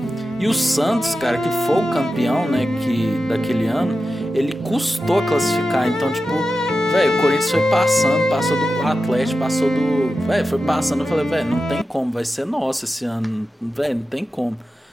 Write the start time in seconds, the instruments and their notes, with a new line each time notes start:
0.02 grand piano C3, cello A3
0.46 grand piano E3 A3 E4, cello C4
0.89 grand piano E3 A3 E4, cello E4
1.31 grand piano B2, cello F4
1.72 grand piano E3 G#3 B3
1.96 cello E4
2.13 grand piano E3 G#3 B3, cello D4
2.55 grand piano A2, cello C4
2.96 grand piano E3 A3 C4, cello C4
3.38 grand piano E3 A3 C4
3.79 grand piano E3 A3 C4, cello A3
4.20 grand piano E3 A3 C4
4.60 grand piano E3 A3 C4
5.01 grand piano A2, cello F4
5.41 grand piano F3 A3 D4
5.83 grand piano F3 A3 D4, cello A4
6.27 grand piano F3 A3 D4, cello B4
6.68 grand piano F3 A3 D4, cello A4
7.11 grand piano F3 A3 D4
7.52 grand piano A2, cello C5
7.97 grand piano E3 A3 C4
8.40 grand piano E3 A3 C4, cello B4
8.83 grand piano E3 A3 C4, cello A3
9.27 grand piano E3 A3 C4, cello C4
9.72 grand piano E3 A3 C4
10.17 grand piano F2, cello A3
10.60 grand piano D3 A3 D4, cello C4
11.05 grand piano D3 A3 D4, cello D4
11.52 grand piano E2, cello E4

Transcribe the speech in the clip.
E o Santos, cara, que foi o campeão, né, que daquele ano, ele custou classificar. Então, tipo, velho, o Corinthians foi passando, passou do Atlético, passou do, velho, foi passando. Eu falei, velho, não tem como, vai ser nosso esse ano, velho, não tem como.